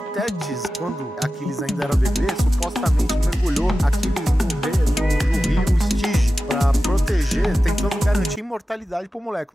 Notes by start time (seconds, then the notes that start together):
Already playing: B3 G#4 C#5 D#5 B5
0.18 G#3
0.28 closed hi-hat, mid tom
0.41 percussion blips
0.51 B3
0.65 cross-stick, percussion blips
0.75 closed hi-hat
0.88 B3
1.22 D#3, closed hi-hat
1.45 F#3
1.58 D#4
1.69 G#3, closed hi-hat, mid tom
1.82 cross-stick, percussion blips
1.92 G#1, kick, shaker
2.05 G#3, shaker
2.16 G#1, closed hi-hat
2.29 percussion blips, shaker
2.39 B3, kick, shaker
2.52 shaker
2.63 closed hi-hat
2.76 B3, percussion blips, shaker
2.86 kick, shaker
2.99 A#1, shaker
3.09 G#1 D#4, closed hi-hat
3.23 F#1, shaker
3.33 G#1, finger snap, kick, shaker
3.46 shaker
3.56 F#1, closed hi-hat
3.70 D#1 F#3, mid tom, percussion blips
3.80 G#1, kick, shaker
3.93 G#3, shaker
4.03 G#1, closed hi-hat
4.16 percussion blips, shaker
4.27 B3, kick, shaker
4.40 cross-stick, mid tom, shaker
4.50 closed hi-hat
4.63 B3, percussion blips, shaker
4.73 kick, shaker
4.87 A#1, shaker
4.97 G#1 D#4 B4, closed hi-hat
5.10 F#1, shaker
5.20 G#1, finger snap, kick, shaker
5.34 mid tom, shaker
5.44 F#1, closed hi-hat
5.57 D#1 F#3
5.67 G#1, kick, shaker
5.80 G#3, shaker
5.91 G#1, closed hi-hat
6.04 percussion blips, shaker
6.14 B3, kick, shaker
6.27 shaker
6.38 closed hi-hat
6.51 B3, percussion blips, shaker
6.61 kick, shaker
6.74 A#1, shaker
6.84 G#1 D#4, closed hi-hat
6.98 F#1, shaker
7.08 G#1, finger snap, kick, shaker
7.21 shaker
7.31 F#1, closed hi-hat
7.45 D#1 F#3, mid tom, percussion blips
7.55 G#1, kick, shaker
7.68 G#3, shaker
7.78 G#1, closed hi-hat
7.91 percussion blips, shaker
8.02 B3, kick, shaker
8.15 cross-stick, mid tom, shaker
8.25 closed hi-hat